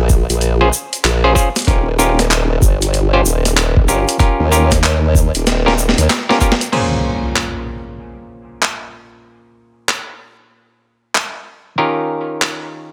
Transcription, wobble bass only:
Already playing: A#1
0.30 A#1
1.04 A#1
1.67 D#1
2.62 G1
3.25 D#1
3.88 G1
4.40 D#2
5.35 D#1
5.98 D#2

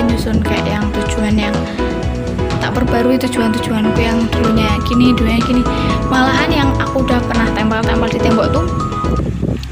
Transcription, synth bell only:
4.45 E6
4.69 C#6
4.93 D#6
5.41 E6
5.66 D#6
5.90 C#6
6.14 B5
6.62 B5
6.86 C#6
8.32 E6
8.56 C#6
8.80 D#6

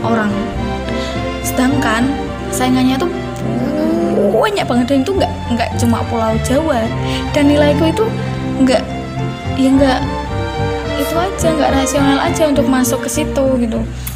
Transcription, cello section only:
0.03 A#2
0.31 A#2
0.59 A#2
0.87 A#2
1.15 A2
1.43 A2
1.71 A#2
1.99 A#2
2.28 B2
3.44 C3
4.03 C3
4.31 D3
4.60 F2
5.18 F#2
5.74 G2
6.30 D2
6.86 C3
7.43 F2
8.00 C2
9.17 F2
9.46 F2
9.74 F#2
10.01 F#2
10.29 G2
10.57 G2
10.85 G2
11.13 G2
11.41 D#2
11.69 D#2
11.97 F2
12.26 F2
12.55 A#2
12.85 A#2
13.15 A#2
13.45 A#2

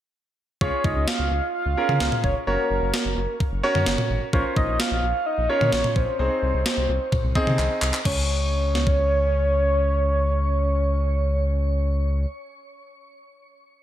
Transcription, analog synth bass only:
0.61 C#2
0.84 C#2
0.96 C#2
1.19 C#2
1.31 C#2
1.66 C#2
1.89 C#3
2.01 C#2
2.24 F1
2.47 F#1
2.70 F#1
2.82 F#1
3.05 F#1
3.17 F#1
3.52 F#1
3.75 F#2
3.87 F#1
4.10 G#1
4.33 A#1
4.57 A#1
4.68 A#1
4.91 A#1
5.03 A#1
5.38 A#1
5.61 A#2
5.73 A#1
5.96 A#1
6.19 C2
6.43 C2
6.54 C2
6.77 C2
6.89 C2
7.24 C2
7.47 C3
7.59 C2
7.82 C2
8.05 C#2

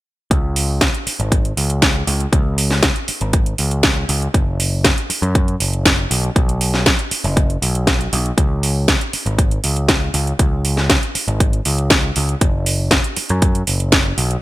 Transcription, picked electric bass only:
0.31 C#2
1.07 muted picked electric bass stroke
1.20 G#1
1.57 C#2
2.07 C#2
2.32 C#2
3.09 muted picked electric bass stroke
3.21 G#1
3.59 C#2
4.09 C#2
4.34 F#1
5.10 muted picked electric bass stroke
5.22 F#2
5.60 F#1
6.11 B1
6.36 B1
7.11 muted picked electric bass stroke
7.24 F#1
7.62 B1
8.13 B1
8.38 C#2
9.14 muted picked electric bass stroke
9.26 G#1
9.64 C#2
10.14 C#2
10.39 C#2
11.15 muted picked electric bass stroke
11.28 G#1
11.66 C#2
12.17 C#2
12.41 F#1
13.17 muted picked electric bass stroke
13.30 F#2
13.68 F#1
14.18 B1

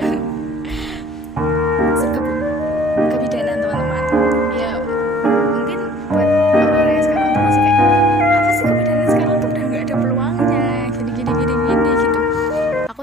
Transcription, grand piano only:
Already playing: D#2
0.01 A#3 D#4 G4
1.36 D#2
1.79 A#3 D#4 G4
2.97 A#3 D#4 G4
3.73 D#2
4.12 A#3 D4 G#4
5.24 A#3 D4 G#4
6.10 G2
6.53 A#3 D#4 G4
7.36 G#2
7.78 B3 D#4 F4
8.64 A#2
9.07 A#3 D#4 G4
9.93 A#2
10.39 A#3 D4 F4
11.27 D#2
11.68 A#3 D#4 G4

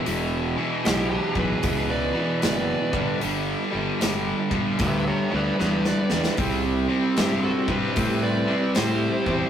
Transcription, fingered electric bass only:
0.08 E1
0.87 B1
1.35 B1
1.64 C#2
2.45 F#1
2.94 G1
3.25 G1
3.75 G1
4.03 G1
4.52 G1
4.80 D2
5.33 D2
5.61 E2
6.12 E2
6.38 C2
7.20 G2
7.69 G2
7.97 A2
8.78 A2
9.27 E2

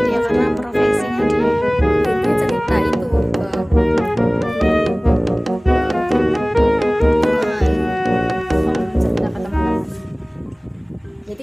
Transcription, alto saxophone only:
0.08 A#4
0.28 G#4
0.74 G#4
1.01 F#4
1.22 G#4
1.44 A#4
1.62 B4
1.81 G#4
2.05 F#4
2.26 G#4
2.51 A#4
2.69 B4
3.78 A#4
4.01 G#4
4.17 A#4
4.43 D5
4.63 D#5
5.65 F#4
5.92 F4
6.10 F#4
6.37 G#4
6.55 A#4
6.81 G#4
7.01 A#4
7.23 B4
7.42 G#4
7.61 F#4
9.52 D#4

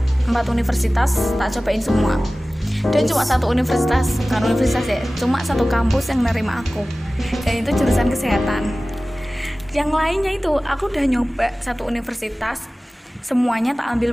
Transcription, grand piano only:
1.16 G#3 A#3 E4 G4
1.87 G#3 C4 D#4 G4
2.84 G#3 C4 D#4 G4
3.69 A#3 C#4 F4 F#4
4.42 A#3 C4 D#4 F4
5.53 A#3 C4 F4 G4
7.71 F2 G#3 C4 D#4 G4
7.85 F2 F3 G#3 D#4 G4
8.28 F2 F3 G#3 D#4 G4

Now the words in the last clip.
empat universitas tak cobain semua. Dan Wis. cuma satu universitas kan universitas ya cuma satu kampus yang nerima aku. Dan itu jurusan kesehatan. Yang lainnya itu aku udah nyoba satu universitas semuanya tak ambil